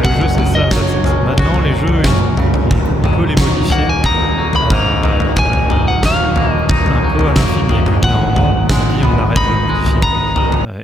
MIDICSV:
0, 0, Header, 1, 5, 480
1, 0, Start_track
1, 0, Key_signature, -6, "minor"
1, 0, Tempo, 665188
1, 38, Time_signature, 4, 2, 24, 8
1, 7685, End_track
2, 0, Start_track
2, 0, Title_t, "Lead electric guitar"
2, 0, Program_c, 0, 29
2, 33, Note_on_c, 0, 78, 68
2, 398, Note_on_c, 0, 75, 58
2, 406, Note_off_c, 0, 78, 0
2, 521, Note_off_c, 0, 75, 0
2, 521, Note_on_c, 0, 73, 57
2, 999, Note_off_c, 0, 73, 0
2, 2686, Note_on_c, 0, 78, 66
2, 2809, Note_off_c, 0, 78, 0
2, 2809, Note_on_c, 0, 80, 68
2, 2922, Note_off_c, 0, 80, 0
2, 2930, Note_on_c, 0, 82, 72
2, 3286, Note_off_c, 0, 82, 0
2, 3289, Note_on_c, 0, 83, 73
2, 3410, Note_off_c, 0, 83, 0
2, 3410, Note_on_c, 0, 82, 76
2, 3882, Note_off_c, 0, 82, 0
2, 3889, Note_on_c, 0, 80, 74
2, 4241, Note_off_c, 0, 80, 0
2, 4244, Note_on_c, 0, 78, 56
2, 4363, Note_off_c, 0, 78, 0
2, 4370, Note_on_c, 0, 77, 55
2, 4702, Note_off_c, 0, 77, 0
2, 4702, Note_on_c, 0, 75, 55
2, 4814, Note_off_c, 0, 75, 0
2, 5801, Note_on_c, 0, 78, 68
2, 6730, Note_off_c, 0, 78, 0
2, 6762, Note_on_c, 0, 83, 77
2, 7234, Note_off_c, 0, 83, 0
2, 7237, Note_on_c, 0, 82, 79
2, 7685, Note_off_c, 0, 82, 0
2, 7685, End_track
3, 0, Start_track
3, 0, Title_t, "Clean electric guitar"
3, 0, Program_c, 1, 27
3, 0, Note_on_c, 1, 49, 45
3, 0, Note_on_c, 1, 54, 49
3, 0, Note_on_c, 1, 61, 51
3, 0, Note_on_c, 1, 66, 51
3, 43, Note_on_c, 1, 42, 47
3, 273, Note_off_c, 1, 49, 0
3, 282, Note_on_c, 1, 49, 47
3, 514, Note_off_c, 1, 54, 0
3, 517, Note_on_c, 1, 54, 51
3, 760, Note_off_c, 1, 61, 0
3, 763, Note_on_c, 1, 61, 50
3, 999, Note_off_c, 1, 66, 0
3, 1002, Note_on_c, 1, 66, 54
3, 1239, Note_off_c, 1, 42, 0
3, 1239, Note_off_c, 1, 54, 0
3, 1242, Note_on_c, 1, 54, 49
3, 1478, Note_off_c, 1, 49, 0
3, 1481, Note_off_c, 1, 61, 0
3, 1484, Note_on_c, 1, 61, 51
3, 1726, Note_on_c, 1, 49, 47
3, 1958, Note_on_c, 1, 39, 49
3, 1961, Note_off_c, 1, 49, 0
3, 1979, Note_off_c, 1, 61, 0
3, 2198, Note_off_c, 1, 54, 0
3, 2200, Note_on_c, 1, 51, 50
3, 2439, Note_on_c, 1, 54, 54
3, 2684, Note_on_c, 1, 58, 52
3, 2914, Note_off_c, 1, 66, 0
3, 2917, Note_on_c, 1, 63, 58
3, 3156, Note_off_c, 1, 39, 0
3, 3157, Note_off_c, 1, 54, 0
3, 3160, Note_on_c, 1, 54, 50
3, 3392, Note_off_c, 1, 58, 0
3, 3397, Note_off_c, 1, 51, 0
3, 3401, Note_on_c, 1, 58, 53
3, 3641, Note_on_c, 1, 51, 51
3, 3880, Note_on_c, 1, 39, 53
3, 4112, Note_off_c, 1, 51, 0
3, 4121, Note_on_c, 1, 51, 50
3, 4355, Note_off_c, 1, 54, 0
3, 4358, Note_on_c, 1, 54, 54
3, 4591, Note_off_c, 1, 58, 0
3, 4600, Note_on_c, 1, 58, 49
3, 4836, Note_off_c, 1, 63, 0
3, 4839, Note_on_c, 1, 63, 55
3, 5077, Note_off_c, 1, 39, 0
3, 5078, Note_off_c, 1, 54, 0
3, 5081, Note_on_c, 1, 54, 50
3, 5314, Note_off_c, 1, 58, 0
3, 5318, Note_off_c, 1, 51, 0
3, 5322, Note_on_c, 1, 58, 51
3, 5556, Note_on_c, 1, 51, 48
3, 5795, Note_on_c, 1, 44, 49
3, 5796, Note_off_c, 1, 51, 0
3, 5799, Note_off_c, 1, 58, 0
3, 5816, Note_off_c, 1, 54, 0
3, 6036, Note_on_c, 1, 51, 47
3, 6280, Note_on_c, 1, 56, 52
3, 6514, Note_on_c, 1, 59, 50
3, 6753, Note_off_c, 1, 63, 0
3, 6756, Note_on_c, 1, 63, 58
3, 6985, Note_off_c, 1, 56, 0
3, 6994, Note_on_c, 1, 56, 53
3, 6996, Note_off_c, 1, 44, 0
3, 7231, Note_off_c, 1, 59, 0
3, 7234, Note_on_c, 1, 59, 53
3, 7237, Note_off_c, 1, 51, 0
3, 7479, Note_on_c, 1, 51, 51
3, 7685, Note_off_c, 1, 51, 0
3, 7685, Note_off_c, 1, 56, 0
3, 7685, Note_off_c, 1, 59, 0
3, 7685, Note_off_c, 1, 63, 0
3, 7685, End_track
4, 0, Start_track
4, 0, Title_t, "Picked electric bass"
4, 0, Program_c, 2, 34
4, 33, Note_on_c, 2, 30, 56
4, 1925, Note_off_c, 2, 30, 0
4, 1955, Note_on_c, 2, 27, 55
4, 3846, Note_off_c, 2, 27, 0
4, 3874, Note_on_c, 2, 27, 55
4, 5766, Note_off_c, 2, 27, 0
4, 5793, Note_on_c, 2, 32, 57
4, 7685, Note_off_c, 2, 32, 0
4, 7685, End_track
5, 0, Start_track
5, 0, Title_t, "Drums"
5, 32, Note_on_c, 9, 43, 58
5, 33, Note_on_c, 9, 36, 74
5, 104, Note_off_c, 9, 43, 0
5, 106, Note_off_c, 9, 36, 0
5, 154, Note_on_c, 9, 43, 56
5, 226, Note_off_c, 9, 43, 0
5, 275, Note_on_c, 9, 43, 54
5, 275, Note_on_c, 9, 47, 57
5, 347, Note_off_c, 9, 43, 0
5, 347, Note_off_c, 9, 47, 0
5, 513, Note_on_c, 9, 38, 51
5, 514, Note_on_c, 9, 36, 72
5, 586, Note_off_c, 9, 36, 0
5, 586, Note_off_c, 9, 38, 0
5, 752, Note_on_c, 9, 43, 59
5, 824, Note_off_c, 9, 43, 0
5, 993, Note_on_c, 9, 43, 60
5, 994, Note_on_c, 9, 36, 76
5, 1065, Note_off_c, 9, 43, 0
5, 1067, Note_off_c, 9, 36, 0
5, 1113, Note_on_c, 9, 43, 57
5, 1185, Note_off_c, 9, 43, 0
5, 1353, Note_on_c, 9, 43, 55
5, 1425, Note_off_c, 9, 43, 0
5, 1472, Note_on_c, 9, 38, 55
5, 1472, Note_on_c, 9, 47, 59
5, 1474, Note_on_c, 9, 36, 78
5, 1544, Note_off_c, 9, 38, 0
5, 1544, Note_off_c, 9, 47, 0
5, 1547, Note_off_c, 9, 36, 0
5, 1713, Note_on_c, 9, 43, 57
5, 1713, Note_on_c, 9, 47, 53
5, 1785, Note_off_c, 9, 43, 0
5, 1785, Note_off_c, 9, 47, 0
5, 1832, Note_on_c, 9, 43, 58
5, 1832, Note_on_c, 9, 47, 54
5, 1904, Note_off_c, 9, 43, 0
5, 1904, Note_off_c, 9, 47, 0
5, 1955, Note_on_c, 9, 36, 77
5, 1955, Note_on_c, 9, 43, 61
5, 2027, Note_off_c, 9, 36, 0
5, 2027, Note_off_c, 9, 43, 0
5, 2192, Note_on_c, 9, 43, 58
5, 2192, Note_on_c, 9, 47, 56
5, 2264, Note_off_c, 9, 43, 0
5, 2264, Note_off_c, 9, 47, 0
5, 2431, Note_on_c, 9, 38, 58
5, 2434, Note_on_c, 9, 36, 77
5, 2503, Note_off_c, 9, 38, 0
5, 2506, Note_off_c, 9, 36, 0
5, 2671, Note_on_c, 9, 43, 65
5, 2743, Note_off_c, 9, 43, 0
5, 2914, Note_on_c, 9, 43, 61
5, 2915, Note_on_c, 9, 36, 78
5, 2986, Note_off_c, 9, 43, 0
5, 2987, Note_off_c, 9, 36, 0
5, 3270, Note_on_c, 9, 43, 58
5, 3342, Note_off_c, 9, 43, 0
5, 3394, Note_on_c, 9, 36, 80
5, 3466, Note_off_c, 9, 36, 0
5, 3633, Note_on_c, 9, 43, 59
5, 3705, Note_off_c, 9, 43, 0
5, 3753, Note_on_c, 9, 43, 60
5, 3825, Note_off_c, 9, 43, 0
5, 3870, Note_on_c, 9, 43, 61
5, 3873, Note_on_c, 9, 36, 81
5, 3942, Note_off_c, 9, 43, 0
5, 3945, Note_off_c, 9, 36, 0
5, 3992, Note_on_c, 9, 43, 60
5, 4064, Note_off_c, 9, 43, 0
5, 4113, Note_on_c, 9, 43, 59
5, 4113, Note_on_c, 9, 47, 58
5, 4185, Note_off_c, 9, 43, 0
5, 4185, Note_off_c, 9, 47, 0
5, 4351, Note_on_c, 9, 38, 57
5, 4352, Note_on_c, 9, 36, 77
5, 4423, Note_off_c, 9, 38, 0
5, 4424, Note_off_c, 9, 36, 0
5, 4588, Note_on_c, 9, 43, 66
5, 4660, Note_off_c, 9, 43, 0
5, 4827, Note_on_c, 9, 43, 60
5, 4831, Note_on_c, 9, 36, 81
5, 4899, Note_off_c, 9, 43, 0
5, 4903, Note_off_c, 9, 36, 0
5, 4951, Note_on_c, 9, 43, 58
5, 5023, Note_off_c, 9, 43, 0
5, 5189, Note_on_c, 9, 43, 61
5, 5261, Note_off_c, 9, 43, 0
5, 5309, Note_on_c, 9, 38, 60
5, 5309, Note_on_c, 9, 47, 58
5, 5312, Note_on_c, 9, 36, 79
5, 5381, Note_off_c, 9, 38, 0
5, 5381, Note_off_c, 9, 47, 0
5, 5384, Note_off_c, 9, 36, 0
5, 5551, Note_on_c, 9, 43, 59
5, 5551, Note_on_c, 9, 47, 58
5, 5623, Note_off_c, 9, 43, 0
5, 5623, Note_off_c, 9, 47, 0
5, 5674, Note_on_c, 9, 43, 58
5, 5674, Note_on_c, 9, 47, 56
5, 5746, Note_off_c, 9, 43, 0
5, 5746, Note_off_c, 9, 47, 0
5, 5793, Note_on_c, 9, 36, 81
5, 5794, Note_on_c, 9, 43, 65
5, 5865, Note_off_c, 9, 36, 0
5, 5866, Note_off_c, 9, 43, 0
5, 6035, Note_on_c, 9, 43, 58
5, 6035, Note_on_c, 9, 47, 59
5, 6107, Note_off_c, 9, 43, 0
5, 6107, Note_off_c, 9, 47, 0
5, 6274, Note_on_c, 9, 36, 79
5, 6275, Note_on_c, 9, 38, 57
5, 6346, Note_off_c, 9, 36, 0
5, 6348, Note_off_c, 9, 38, 0
5, 6516, Note_on_c, 9, 43, 63
5, 6588, Note_off_c, 9, 43, 0
5, 6754, Note_on_c, 9, 36, 79
5, 6754, Note_on_c, 9, 43, 64
5, 6826, Note_off_c, 9, 36, 0
5, 6826, Note_off_c, 9, 43, 0
5, 7117, Note_on_c, 9, 43, 63
5, 7189, Note_off_c, 9, 43, 0
5, 7234, Note_on_c, 9, 36, 78
5, 7306, Note_off_c, 9, 36, 0
5, 7476, Note_on_c, 9, 43, 61
5, 7548, Note_off_c, 9, 43, 0
5, 7593, Note_on_c, 9, 43, 63
5, 7665, Note_off_c, 9, 43, 0
5, 7685, End_track
0, 0, End_of_file